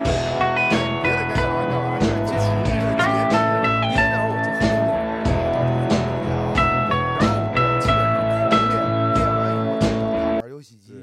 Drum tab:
CC |x-------|--------|--------|--------|
HH |--x-x-x-|x-x-x-x-|x-x-x-x-|x-x-x-x-|
SD |--o---o-|--o---o-|--o---o-|--o---o-|
BD |o---o-o-|o---o-o-|o---o-o-|o---o-o-|